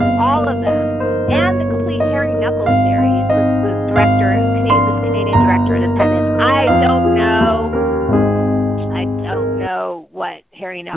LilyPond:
\new Staff \with { instrumentName = "Grand piano" } { \time 2/4 \key aes \major \tempo 4 = 90 << { f''4 ees''8 c''8 | des''4 ees''4 | f''4 ees''8 r8 | f''4 c'''4 |
bes''4 ees''4 | f''4. bes'8 | aes'4. bes'8 | } \\ { g,,8 bes8 ees'8 bes'8 | g,,8 bes8 ees'8 bes'8 | aes,,8 c'8 ees'8 aes'8 | aes,,8 bes8 d'8 bes'8 |
g,,8 bes8 ees'8 bes'8 | f,8 <f' aes'>8 ees,8 <des' g'>8 | <aes,, aes c' ees'>2 | } >> }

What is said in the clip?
all of them and the complete Harry Knuckles series with the director, this Canadian director in attendance. I don't know. I don't know what Harry hmm.